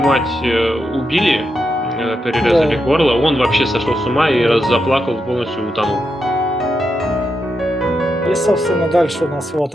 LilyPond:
\new Staff \with { instrumentName = "Grand piano" } { \time 3/4 \key b \major \tempo 4 = 77 << { ais''4. gis''8 fis''4 | gis''4. ais''8 b''4 | ais''4. gis''8 fis''8 dis''16 e''16 | dis''8. cis''16 b'16 cis''16 b'16 gis'16 ais'4 | } \\ { dis,8 b8 <dis' fis'>8 dis8 <dis' fis'>8 b8 | cis,8 cis'8 e'8 gis,8 e'8 cis'8 | fis,8 cis'8 <e' fis'>8 cis8 <e' fis'>8 cis'8 | b,,8 <dis' fis'>8 e,8 <e' gis'>8 fis,8 <e' fis'>8 | } >> }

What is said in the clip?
мать э, убили, э, перерезали Да. горло, он вообще сошел с ума и Да. раз заплакал, полностью утонул. И, собственно, дальше у нас вот